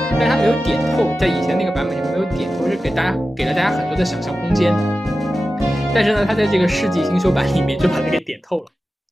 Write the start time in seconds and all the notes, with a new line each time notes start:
Already playing: A#3 C4 C6
0.10 D#2 F#3 A#4 A#5, concert bass drum
0.37 A#3 C4, snare
0.65 D#2 C4, concert bass drum, snare
0.79 snare
0.92 A#3 C4 F#4 F#5, snare
1.19 F2 A#3 C#4 F#4 F#5, concert bass drum, snare, crash
1.33 snare
1.47 A#3 C#4, snare
1.75 F2 F3 F4 F5, concert bass drum, snare
1.89 snare
2.03 A#3 C#4, snare
2.30 F2, concert bass drum, snare
2.57 A3 A#3 C4
2.85 C2 A3, concert bass drum, snare
3.12 A3 C4
3.39 D#2 A#3 C#4 F#4 F#5, concert bass drum, snare, crash
3.54 snare
3.67 G#3 A#3 C#4 D#4, snare
3.94 A#1 A#3, concert bass drum, snare
4.09 snare
4.21 F#3 A#3 C#4 D#4 A#4 A#5, snare
4.49 G#2 G#3 C4 G#4 G#5, concert bass drum
4.77 G#3 A#3 C4 D#4, snare
5.04 D#2 C4, concert bass drum, snare
5.19 snare
5.31 G#3 C4 D#4 F#4 F#5, snare
5.59 C#2 C#4 F4 F5, concert bass drum, snare, crash
5.75 snare
5.85 G#3 A#3 C4 F4, snare
6.14 G#1 G#3, concert bass drum, snare
6.29 snare
6.40 G#3 C4 F4 A#4 A#5, snare
6.69 F#2 F#3 A#3 C#4 G#4 G#5, concert bass drum
6.96 F#3 A#3 C#4 D#4, snare
7.24 C#2 C#4, concert bass drum, snare
7.38 snare
7.52 F#3 A#3 C#4 F#4 F#5, snare
7.78 D#2 C4 D#4 D#5, concert bass drum, snare, crash
7.93 snare
8.07 F#3 A#3 C4 D#4, snare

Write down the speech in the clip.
但他没有点透，在以前那个版本里面没有点透，是给大家给了大家很多的想象空间。但是呢，他在这个世纪新修版里面就把它给点透了，